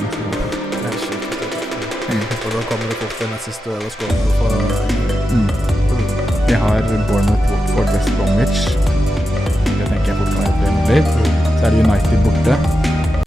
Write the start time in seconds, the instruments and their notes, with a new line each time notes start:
Already playing: analog synth bass D#2, felt piano G3 A#3 D4 D#4 A#4 C5, analog synth pad G3 A#5 D6, riser
0.03 supersaw synth G3 D4 D#4 A#4 F5
0.13 supersaw synth G3 D4 D#4 A#4 D#5, snare, closed hi-hat
0.31 felt piano G3 A#3 D4 D#4 C5, supersaw synth G3 D4 D#4 A#4 D#5, snare, closed hi-hat
0.52 supersaw synth G3 D4 D#4 A#4 D5, snare, closed hi-hat
0.72 analog synth bass C2, supersaw synth G3 C4 E4 B4 G5, analog synth pad C4 E5 B5 D6, snare, closed hi-hat
0.77 closed hi-hat
0.82 supersaw synth G3 C4 E4 B4 D5, closed hi-hat
0.87 felt piano G3 C4, closed hi-hat
0.92 supersaw synth G3 C4 E4 B4 D5, felt piano D4 E4 B4, snare, closed hi-hat
1.02 snare
1.12 supersaw synth G3 C4 E4 B4 D5, snare, closed hi-hat
1.22 snare
1.32 supersaw synth G3 C4 E4 B4 D5, snare, closed hi-hat
1.42 snare
1.52 supersaw synth G3 C4 E4 B4 E5, snare, closed hi-hat
1.55 closed hi-hat
1.58 supersaw synth G3 C4 E4 B4 G5, snare, closed hi-hat
1.71 supersaw synth G3 C4 E4 B4 E5, snare, closed hi-hat
1.82 snare
1.89 felt piano G3 C4 D4 E4, supersaw synth G3 C4 E4 B4 E5, snare, closed hi-hat
1.93 felt piano C5
2.02 snare
2.11 supersaw synth G3 C4 E4 B4 D5, snare, closed hi-hat
2.21 snare
2.31 supersaw synth G3 C4 E4 B4 G5, snare, closed hi-hat
2.36 closed hi-hat
2.41 supersaw synth G3 C4 E4 B4 D5, snare, closed hi-hat
2.46 felt piano G3 C4, closed hi-hat
2.51 supersaw synth G3 C4 E4 B4 D5, felt piano D4 E4 B4, snare, closed hi-hat
2.61 snare
2.71 supersaw synth G3 C4 E4 B4 D5, snare, closed hi-hat
2.81 snare
2.90 supersaw synth G3 C4 E4 B4 D5, snare, closed hi-hat
3.01 snare
3.10 supersaw synth G3 C4 E4 B4 E5, snare, closed hi-hat
3.14 closed hi-hat
3.17 supersaw synth G3 C4 E4 B4 G5, snare, closed hi-hat
3.30 supersaw synth G3 C4 E4 B4 E5
3.50 supersaw synth G3 C4 E4 B4 E5
3.70 supersaw synth G3 C4 E4 B4 D5, high tom
3.80 snare
3.90 supersaw synth G3 C4 E4 B4 G5
4.00 supersaw synth G3 C4 E4 B4 D5, snare
4.10 analog synth bass G1, supersaw synth G3 D4 F#4 B4, digital synth lead D5, kalimba D5, kick, closed hi-hat, crash, impact
4.30 supersaw synth G3 D4 F#4 B4 D5, digital synth lead D5, closed hi-hat
4.50 supersaw synth G3 D4 F#4 B4 D5, digital synth lead D5, closed hi-hat
4.60 cross-stick
4.69 supersaw synth G3 D4 F#4 B4 E5, kalimba B4, digital synth lead E5, closed hi-hat
4.73 closed hi-hat
4.76 supersaw synth G3 D4 F#4 B4 F#5, digital synth lead F#5, closed hi-hat
4.89 supersaw synth G3 D4 F#4 B4 E5, digital synth lead E5, snare, closed hi-hat
5.09 supersaw synth G3 D4 F#4 B4 E5, kalimba B4, digital synth lead E5, closed hi-hat
5.20 supersaw synth G3 D4 F#4 B4 E5, digital synth lead E5
5.29 supersaw synth G3 D4 F#4 B4 E5, digital synth lead E5, closed hi-hat
5.49 supersaw synth G3 D4 B4 E5, kalimba B4, digital synth lead E5, kick, cross-stick, closed hi-hat
5.54 closed hi-hat
5.59 closed hi-hat
5.64 closed hi-hat
5.69 supersaw synth G3 D4 F#4 B4 D5, digital synth lead D5, kick, closed hi-hat
5.89 supersaw synth G3 D4 F#4 B4 D5, digital synth lead D5, closed hi-hat
5.99 snare
6.09 supersaw synth G3 D4 F#4 B4 D5, digital synth lead D5, closed hi-hat
6.19 cross-stick
6.28 supersaw synth G3 D4 F#4 B4 E5, kalimba D5, digital synth lead E5, kick, closed hi-hat
6.32 closed hi-hat
6.35 supersaw synth G3 D4 F#4 B4 F#5, digital synth lead F#5, closed hi-hat
6.48 supersaw synth G3 D4 F#4 B4 E5, digital synth lead E5, snare, closed hi-hat
6.68 supersaw synth G3 D4 F#4 B4 E5, digital synth lead E5, kick, closed hi-hat
6.78 supersaw synth G3 D4 F#4 B4 E5, digital synth lead E5, cross-stick
6.88 supersaw synth G3 D4 F#4 B4 E5, digital synth lead E5, closed hi-hat
7.08 supersaw synth G3 D4 F#4 B4 E5, digital synth lead E5, closed hi-hat
7.13 closed hi-hat
7.18 closed hi-hat
7.23 closed hi-hat
7.28 supersaw synth G3 D4 F#4 B4 D5, digital synth lead D5, kalimba F#5, kick, closed hi-hat
7.47 supersaw synth G3 D4 F#4 B4 D5, digital synth lead D5, closed hi-hat
7.67 supersaw synth G3 D4 F#4 B4 D5, digital synth lead D5, closed hi-hat
7.78 cross-stick
7.87 supersaw synth G3 D4 F#4 B4 E5, digital synth lead E5, kalimba E5, closed hi-hat
7.91 closed hi-hat
7.94 digital synth lead F#5, closed hi-hat
7.98 supersaw synth G3 D4 F#4 B4 F#5
8.07 supersaw synth G3 D4 F#4 B4 E5, digital synth lead E5, snare, closed hi-hat
8.27 supersaw synth G3 D4 F#4 B4 E5, kalimba D5, digital synth lead E5, closed hi-hat
8.37 supersaw synth G3 D4 F#4 B4 E5, digital synth lead E5
8.47 supersaw synth G3 D4 F#4 B4 E5, digital synth lead E5, closed hi-hat
8.67 supersaw synth G3 D4 F#4 B4 E5, kalimba B4, digital synth lead E5, kick, cross-stick, closed hi-hat
8.72 closed hi-hat
8.77 closed hi-hat
8.82 closed hi-hat
8.86 supersaw synth G3 D4 F#4 B4 D5, digital synth lead D5, kick, closed hi-hat
9.06 supersaw synth G3 D4 F#4 B4 D5, digital synth lead D5, closed hi-hat
9.17 kick, snare
9.26 supersaw synth G3 D4 F#4 B4 D5, digital synth lead D5, closed hi-hat
9.37 cross-stick
9.46 supersaw synth G3 D4 F#4 B4 E5, kalimba B4, digital synth lead E5, kick, closed hi-hat
9.50 closed hi-hat
9.53 supersaw synth G3 D4 F#4 B4 F#5, digital synth lead F#5, closed hi-hat
9.66 supersaw synth G3 D4 F#4 B4 E5, digital synth lead E5, snare, closed hi-hat
9.86 supersaw synth G3 D4 F#4 B4 E5, digital synth lead E5, kick, closed hi-hat
9.96 supersaw synth G3 D4 F#4 B4 E5, digital synth lead E5, cross-stick
10.06 supersaw synth G3 D4 F#4 B4 E5, digital synth lead E5, closed hi-hat
10.26 supersaw synth G3 D4 F#4 B4 E5, digital synth lead E5, closed hi-hat
10.31 closed hi-hat
10.36 closed hi-hat
10.41 closed hi-hat
10.46 analog synth bass D#2, supersaw synth G3 D4 D#4 A#4 D5, digital synth lead D5, kalimba G5, kick, closed hi-hat
10.66 supersaw synth G3 D4 D#4 A#4 D5, digital synth lead D5, closed hi-hat
10.85 supersaw synth G3 D4 D#4 A#4 D5, digital synth lead D5, closed hi-hat
10.96 cross-stick
11.05 supersaw synth G3 D4 D#4 A#4 D#5, digital synth lead D#5, kalimba F5, closed hi-hat
11.09 closed hi-hat
11.12 digital synth lead F5, closed hi-hat
11.16 supersaw synth G3 D4 D#4 A#4 F5
11.25 supersaw synth G3 D4 D#4 A#4 D#5, digital synth lead D#5, snare, closed hi-hat
11.45 supersaw synth G3 D4 D#4 A#4 D#5, digital synth lead D#5, kalimba D#5, closed hi-hat
11.55 supersaw synth G3 D4 D#4 A#4 D#5, digital synth lead D#5
11.65 supersaw synth G3 D4 D#4 A#4 D#5, digital synth lead D#5, closed hi-hat
11.85 supersaw synth G3 D4 D#4 A#4 D#5, digital synth lead D#5, kalimba F5, kick, cross-stick, closed hi-hat
11.90 closed hi-hat
11.95 closed hi-hat
12.00 closed hi-hat
12.04 supersaw synth G3 D4 D#4 A#4 D5, digital synth lead D5, kick, closed hi-hat
12.24 supersaw synth G3 D4 D#4 A#4 D5, digital synth lead D5, closed hi-hat
12.35 snare
12.44 supersaw synth G3 D4 D#4 A#4 D5, digital synth lead D5, closed hi-hat
12.55 cross-stick
12.64 supersaw synth G3 D4 D#4 A#4 D#5, digital synth lead D#5, kalimba G5, kick, closed hi-hat
12.68 closed hi-hat
12.71 supersaw synth G3 D4 D#4 A#4 F5, digital synth lead F5, closed hi-hat
12.84 supersaw synth G3 D4 D#4 A#4 D#5, digital synth lead D#5, snare, closed hi-hat
13.04 supersaw synth D4 D#4 A#4 D#5, digital synth lead D#5, kick, closed hi-hat
13.14 supersaw synth G3 D4 D#4 A#4 D#5, digital synth lead D#5, cross-stick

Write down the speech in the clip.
neste kamper. Uff, det er sjukt hvis det er tilfellet. og da kommer det fort en assist eller scoring òg fra en av de. Mm. Mm. De har Bournemouth, Watford, West Bromwich. Det tenker jeg fort kan være tre nuller. Mm. Så er det United borte.